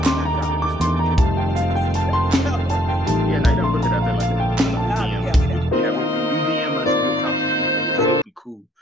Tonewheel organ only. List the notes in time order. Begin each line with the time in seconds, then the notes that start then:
Already playing: D#3 A3 D4 G4
1.19 C4 F4 A4
3.44 D3 A3
5.73 D#3 A#3 C4 F4
7.99 D3 C5